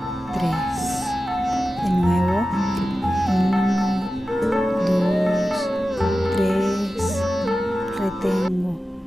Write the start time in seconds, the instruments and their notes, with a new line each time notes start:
Already playing: tanpura A2 G#3 A3
0.02 tabla tin
0.27 tanpura G#3, bansuri F#5, tabla na
0.53 bansuri G#5, tabla na
0.77 bansuri F#5, tabla ke
0.83 tanpura A3
0.90 tabla te
1.02 bansuri A5, tabla tin
1.07 bansuri G#5
1.27 bansuri F#5, tabla na
1.39 tanpura A3
1.53 tabla te
1.66 tabla te
1.77 bansuri G#5, tabla ke
1.91 tanpura A2, tabla te
2.03 bansuri A#5, tabla tin, tabla ge
2.28 tabla na
2.50 tanpura G#3, tabla na
2.78 tabla ke
2.91 tabla te
3.02 tanpura A3, bansuri G#5, tabla tin, tabla ge
3.27 bansuri F#5, tabla na
3.40 tabla ke
3.52 bansuri F#5, tabla na
3.60 tanpura A3
3.78 tabla na
4.02 tabla tin
4.16 tanpura A2
4.28 bansuri A#4, tabla na
4.52 bansuri C#5, tabla na
4.71 tanpura G#3
4.77 tabla te
5.01 bansuri D#5, tabla tin
5.26 tanpura A3, tabla na
5.51 bansuri C#5, tabla na
5.76 tabla te
5.81 tanpura A3
5.99 tanpura G#3, bansuri A#4, tabla tin, tabla ge
6.25 tabla na
6.50 tabla na
6.55 tanpura A3
6.75 tabla te
6.95 bansuri A4 A#4
6.99 tabla tin, tabla ge
7.09 tanpura A3, bansuri D#5
7.14 bansuri C#5
7.23 tabla na
7.45 bansuri A#4, tabla na
7.66 tanpura A2
7.72 tabla na
7.96 tabla tin
8.20 tanpura G#3, bansuri A#4, tabla na
8.45 tabla na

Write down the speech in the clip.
tres. De nuevo. Uno, dos, tres. Retengo.